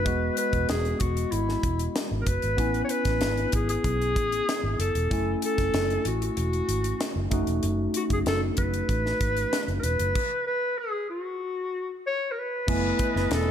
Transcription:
Already playing: B4
0.05 E1 G#3 B3 F#4 D#5, kick, closed hi-hat
0.37 B4, closed hi-hat
0.53 E1, kick, closed hi-hat
0.69 E1 G#4, snare, closed hi-hat
0.85 closed hi-hat
1.00 E1 F#4, kick, closed hi-hat
1.17 closed hi-hat
1.32 G#1 E4, closed hi-hat
1.49 snare
1.63 E1, kick, closed hi-hat
1.79 closed hi-hat
1.96 snare, closed hi-hat
2.11 G#1
2.21 A#4
2.26 F#1 B4, kick, closed hi-hat
2.42 G#1, closed hi-hat
2.57 A1 B3 C#4 E4 G#5, kick, closed hi-hat
2.74 closed hi-hat
2.84 C#5
2.89 B4, closed hi-hat
3.05 A1, kick, snare, closed hi-hat
3.21 G#1, snare, closed hi-hat
3.38 closed hi-hat
3.52 G#1 G#4, kick, closed hi-hat
3.69 G#4, closed hi-hat
3.84 B1, kick, closed hi-hat
4.02 closed hi-hat
4.16 A1, kick, closed hi-hat
4.32 closed hi-hat
4.49 snare, closed hi-hat
4.64 G#1
4.79 F#1 A4, closed hi-hat
4.95 E1, closed hi-hat
5.10 F#1 A3 C#4 E4 G#5, kick, closed hi-hat
5.42 A4, closed hi-hat
5.58 F#1, kick, snare, closed hi-hat
5.74 F#1, snare, closed hi-hat
5.90 closed hi-hat
6.05 A1 F#4, closed hi-hat
6.22 F#4, closed hi-hat
6.37 E1, closed hi-hat
6.53 closed hi-hat
6.68 G#1, closed hi-hat
6.84 closed hi-hat
7.01 snare, closed hi-hat
7.16 F#1
7.31 F#1 A3 C#4 D#4 F#4, kick, closed hi-hat
7.47 E1, closed hi-hat
7.63 F#1, closed hi-hat
7.94 F#4, closed hi-hat
8.10 F#1 G#4, kick, closed hi-hat
8.26 F#1 A4, snare, closed hi-hat
8.57 F#1 B4, kick, closed hi-hat
8.74 closed hi-hat
8.89 A1, kick, closed hi-hat
9.06 snare
9.21 G#1, kick, closed hi-hat
9.37 closed hi-hat
9.53 snare, closed hi-hat
9.68 F#1, closed hi-hat
9.79 A#4 B4
9.83 E1, closed hi-hat
10.00 F#1, closed hi-hat
10.15 kick, crash
10.47 B4
10.78 G#4
11.10 F#4
12.07 C#5
12.32 A#4
12.39 B4
12.67 F#1 A3 B3 E4 D#5 G#5, kick, crash
12.99 kick, closed hi-hat
13.16 F#1, snare
13.31 E1 A4, snare, closed hi-hat

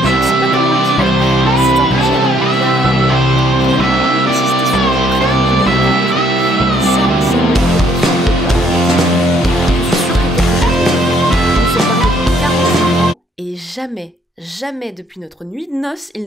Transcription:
0.02 C2 C3 E3 G3 C4
0.06 E4 G4 E5
0.28 G3 E4 G4
0.49 C3 E3 G3 C4
0.54 E4 G4 D5
0.74 G3 E4 G4
0.97 C2 C3 G3 C4 C5
1.20 G3 C4 E4 G4
1.24 G3
1.44 E3 G3 E4 G4 B4
1.65 G3 C4
1.90 C2 C3 E3 G3 E4 G4 A4
1.94 C4
2.14 G3 E4 G4
2.37 C3 E3 G3 E4 G4
2.41 C4 E5
2.62 G3 E4 G4
2.85 C2 C3 G3 C4
3.09 G3 C4 E4 G4 C5
3.13 G3
3.34 E3 G3 E4 G4
3.55 G3 C4
3.79 C2 C3 G3 A#3 E5
3.83 C4 E4 G4
4.04 A#3 E4 G4
4.25 C3 G3 A#3 E4 G4 D5
4.30 C4
4.50 A#3 E4 G4
4.73 C2 C3 G3 C4 C5
4.95 G3 A#3 C4 E4 G4
5.20 G3 A#3 E4 G4 D5
5.43 G3 C4
5.66 C2 C3 G3 A#3 C4 E5
5.70 E4 G4
5.91 E4 G4
5.95 A#3
6.12 C3 G3 E5
6.16 A#3 C4 E4 G4
6.38 E4 G4
6.43 A#3
6.59 C2 C3 G3 C4
6.77 D5
6.83 C2 C4 E4 G4
6.88 G3 A#3
7.07 D2 G3 A#3 E4
7.11 G4
7.30 E2 G3 C4
7.55 F2 C3 F3 A3 C4 F4, kick, open hi-hat
7.78 F3 A3 C4 F4, kick
8.00 F2 C3 F3 A3 C4, snare, open hi-hat
8.04 F3 F4
8.24 F3 A3 C4 F4, kick
8.48 F2 C3 F3, kick, open hi-hat
8.71 C3 F3 A3 C4 F4
8.75 F3
8.88 snare
8.95 F3 A3 C4 F4, snare, open hi-hat
9.19 C3 F3
9.42 F2 C3 F3 A3, kick, open hi-hat
9.46 C4 F4
9.67 F3 A3 C4 F4, kick
9.88 F2 C3 F3 A3, open hi-hat
9.93 C4 F4, snare
10.13 A3 C4 F4, kick
10.18 F3
10.37 F2 C3 F3, kick, open hi-hat
10.59 F3 A3 C4 F4 C5, kick
10.66 C3
10.83 F3 A3 C4 F4, snare, open hi-hat
11.08 C3 F3
11.30 F2 C3 F3 A3 C4 F4 E5, kick, open hi-hat
11.34 F3
11.52 F3 A3 C4 F4
11.56 kick
11.75 F2 F3 A3 C4 F4 D5, open hi-hat
11.79 C3 F3, snare
11.99 F3 A3 C4 F4 C5
12.04 kick
12.24 F2 C3 F3, kick, open hi-hat
12.47 C3 F3 A3 C4 F4
12.63 snare
12.72 F3 A3 C4 F4, snare, open hi-hat
12.94 C3 F3

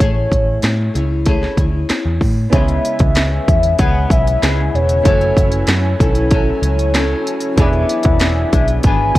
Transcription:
Already playing: C#5
0.00 A1 A3 C#4 E4 G#4, kick, closed hi-hat
0.31 A1, kick, closed hi-hat
0.62 A2, snare, closed hi-hat
0.94 C#2 C#4 E4 G#4, closed hi-hat
1.26 A3 C#4 E4 G#4, kick, closed hi-hat
1.43 snare
1.57 D2 C#4 E4 G#4, kick, closed hi-hat
1.89 muted picked electric bass stroke, snare, closed hi-hat
2.05 E2
2.21 A2, kick, open hi-hat
2.50 C#2 C#3 G#3 B3 C#4 E4 G#4 B4 E5 G#5, kick, closed hi-hat
2.54 B3 E4 G#4 C#5
2.69 closed hi-hat
2.85 closed hi-hat
2.99 C#2, kick, closed hi-hat
3.15 snare, closed hi-hat
3.48 E2, kick, closed hi-hat
3.63 closed hi-hat
3.78 C#2 G#3 B3 E4 G#4 F#5, kick, closed hi-hat
4.10 B1 E5, kick, closed hi-hat
4.28 closed hi-hat
4.42 C#2 G#3 B3 E4 G#4, snare, closed hi-hat
4.75 E1 C#5, closed hi-hat
4.89 closed hi-hat
5.03 F#1 F#3 A3 C#4 E4 F#4 A4, kick, closed hi-hat
5.08 C#5
5.21 closed hi-hat
5.37 F#1, kick, closed hi-hat
5.52 closed hi-hat
5.67 F#2, snare, closed hi-hat
5.99 B1 C#4 E4 A4, kick, closed hi-hat
6.15 closed hi-hat
6.31 F#3 C#4 E4 A4, kick, closed hi-hat
6.62 C#2, closed hi-hat
6.79 closed hi-hat
6.94 F#3 C#4 E4 A4, snare, closed hi-hat
7.27 closed hi-hat
7.41 closed hi-hat
7.56 E1 E3 B3 D4 E4 F#4 G#4 E5, kick, closed hi-hat
7.60 G#4 D5
7.73 closed hi-hat
7.89 closed hi-hat
8.03 E1, kick, closed hi-hat
8.20 snare, closed hi-hat
8.52 B1 B3 D4 G#4, kick, closed hi-hat
8.68 closed hi-hat
8.83 G#1 E3 B3 D4 G#4 G#5, kick, closed hi-hat
9.15 F#1, kick, closed hi-hat

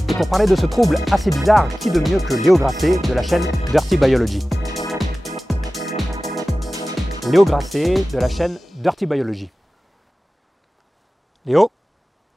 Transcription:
Already playing: G#2
0.08 F#3 A#3 B3 D#4, snare, closed hi-hat, shaker
0.23 G#1, closed hi-hat, shaker
0.34 cross-stick, closed hi-hat, open hi-hat, shaker
0.47 cross-stick, snare, closed hi-hat, shaker
0.58 E3 G#3 B3 D#4, kick, closed hi-hat, shaker
0.71 snare, closed hi-hat, shaker
0.83 C#2, closed hi-hat, open hi-hat, shaker
0.96 closed hi-hat, shaker
1.07 C#2 E3 G#3 B3 D#4, kick, snare, closed hi-hat, shaker
1.21 finger snap, closed hi-hat
1.31 E3 G#3 B3 D#4, closed hi-hat, open hi-hat, shaker
1.45 closed hi-hat, shaker
1.56 E3 G#3 B3 D#4, kick, closed hi-hat, shaker
1.70 finger snap, snare, closed hi-hat
1.81 E3 G#3 B3 D#4, closed hi-hat, open hi-hat, shaker
1.95 G#1, closed hi-hat, shaker
2.05 kick, snare, closed hi-hat, shaker
2.19 G#1, closed hi-hat, shaker
2.30 E3 G#3 B3 D#4, closed hi-hat, open hi-hat, shaker
2.44 snare, closed hi-hat, shaker
2.54 E3 G#3 B3 D#4, kick, closed hi-hat, shaker
2.69 open hi-hat, shaker
2.79 C#2, closed hi-hat, open hi-hat, shaker
2.93 closed hi-hat, shaker
3.03 C#2 E3 G#3 B3 D#4, kick, snare, closed hi-hat, shaker
3.17 finger snap, snare, closed hi-hat
3.28 E3 G#3 B3 D#4, closed hi-hat, open hi-hat, shaker
3.42 snare, closed hi-hat, shaker
3.53 E3 G#3 B3 D#4, kick, closed hi-hat, shaker
3.67 finger snap, snare, closed hi-hat
3.78 G#1, open hi-hat, shaker
3.91 B1 E3 G#3 B3 D#4, kick, snare, closed hi-hat, shaker
4.02 kick, snare, closed hi-hat, shaker
4.16 C#2, closed hi-hat, shaker
4.27 closed hi-hat, open hi-hat, shaker
4.41 closed hi-hat, shaker
4.51 E3 G#3 B3 D#4, kick, closed hi-hat, shaker
4.65 snare, closed hi-hat, shaker
4.76 closed hi-hat, open hi-hat, shaker
4.90 closed hi-hat, shaker
5.00 E3 G#3 B3 D#4, kick, snare, closed hi-hat, shaker
5.14 finger snap, closed hi-hat
5.25 E3 G#3 B3 D#4, closed hi-hat, open hi-hat, shaker
5.39 closed hi-hat, shaker
5.49 E3 G#3 B3 D#4, kick, closed hi-hat, shaker
5.63 finger snap, snare, closed hi-hat
5.74 E3 G#3 B3 D#4, closed hi-hat, open hi-hat, shaker
5.88 closed hi-hat, shaker
5.99 kick, snare, closed hi-hat, shaker
6.13 closed hi-hat, shaker
6.23 E3 G#3 B3 D#4, closed hi-hat, open hi-hat, shaker
6.37 snare, closed hi-hat, shaker
6.48 E3 G#3 B3 D#4, kick, closed hi-hat, shaker
6.62 open hi-hat, shaker
6.73 snare, closed hi-hat, open hi-hat, shaker
6.87 snare, closed hi-hat, shaker
6.97 E3 G#3 B3 D#4, kick, snare, closed hi-hat, shaker
7.11 finger snap, snare, closed hi-hat, shaker
7.22 E3 G#3 B3 D#4, closed hi-hat, open hi-hat, shaker
7.35 snare, closed hi-hat, shaker
7.46 E3 G#3 B3 D#4, kick, closed hi-hat, shaker
7.60 finger snap, snare, closed hi-hat
7.71 open hi-hat, shaker
7.84 E3 G#3 B3 D#4, kick, snare, closed hi-hat, shaker
7.96 kick, snare, closed hi-hat, shaker
8.10 closed hi-hat, shaker
8.19 C#2 E3 G#3 B3 D#4, kick, crash

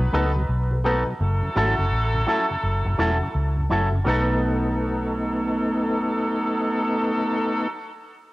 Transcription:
Already playing: F#3 D#4 B4
0.00 B1
0.13 C#2 F#3 A3 B3 D#4 A4 B4
0.35 B2 F#3
0.49 B1
0.71 B2 F#3 A4 B4
0.84 F#3 A3 B3 D#4 A4 B4
1.06 B2 F#3
1.20 F#1 F#3 E4 A4
1.42 F#2 C#3
1.56 G#1 F#3 A3 C#4 E4 F#4 A4
1.78 F#1 F#2 C#3
1.91 A1
2.14 F#2 C#3
2.27 F#3 A3 C#4 E4 F#4 A4
2.49 F#2 C#3
2.63 F#1
2.85 F#1 F#2 C#3
2.98 E1 F#3 A3 C#4 E4 F#4 A4
3.21 F#2 C#3
3.35 C#2
3.56 F#2 C#3
3.69 F#1 F#3 A3 C#4 E4 F#4 A4
3.92 F#2 C#3
4.04 B1 F#3 A3 B3 D#4 A4 B4
4.10 A4

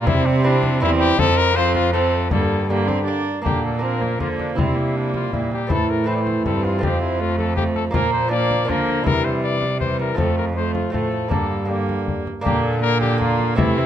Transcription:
0.05 C3 G3 C4 E4, frame drum
0.26 C4
0.44 C4 D4 E4
0.63 frame drum
0.80 E2 G3 C4 E4
1.00 G4
1.18 F2 F3 C4 A4, frame drum
1.37 A#4
1.55 F3 A3 C4 F4 C5
1.75 F4, frame drum
1.93 F3 A3 C4 F4 A4
2.31 G2 D3 A#3 A4, frame drum
2.68 D3 A#3 D4 G4
2.87 C4, frame drum
3.05 A#3 D4
3.42 A#2 D3 A#3 D4 G4
3.46 frame drum
3.65 A4
3.79 A#3 C4 D4 A#4
3.83 F3
4.01 A#3, frame drum
4.20 D3 F3 A#3 F4, frame drum
4.39 D4, frame drum
4.55 C3 G3 C4 E4, frame drum
4.76 A#3
4.97 D4
5.14 F4, frame drum
5.32 A#2 G3 E4, frame drum
5.52 G4, frame drum
5.67 A2 E3 A3 C4 E4, frame drum
5.71 A3 A4
5.90 A#4
6.04 E3 A3 C4 E4 C5
6.15 D5
6.21 C5
6.27 frame drum
6.44 G2 C4 A4, frame drum
6.64 F4, frame drum
6.79 F2 A3 C4 F4
6.83 F2 F3 C4 G4, frame drum
7.01 E4
7.19 F3 A3 F4
7.38 A4, frame drum
7.56 F3 A3 G4, frame drum
7.76 A4, frame drum
7.91 A#2 A#3 F4 A#4, frame drum
7.95 F3
8.13 C5
8.28 F3 A#3 D4 F4 D5
8.51 frame drum
8.65 D3 F3 A#3 D4 F4
8.70 D3 A#4, frame drum
8.88 frame drum
9.04 C3 E3 G3 E4 A#4, frame drum
9.25 C5
9.44 D5
9.62 frame drum
9.80 E3 G3 C5, frame drum
10.00 A#4, frame drum
10.15 F2 F3 A3 C4 F4 A4, frame drum
10.19 A3
10.38 A#4
10.56 F3 A3 C5
10.74 F4, frame drum
10.90 A2 F3 A3 C4 F4 A4, frame drum
11.12 frame drum
11.28 G2 D3 A#3 D4 A4, frame drum
11.65 A#3 D4 G4
11.70 D3 A#3
11.89 frame drum
12.08 frame drum
12.27 frame drum
12.41 A#2 A#3 D4 G4
12.45 D3 A#3, frame drum
12.63 A4
12.82 A#3 A#4
13.01 G4, frame drum
13.18 A#3 D4 F4, frame drum
13.39 frame drum
13.55 C3 E3 A3 C4 E4, frame drum
13.77 C4

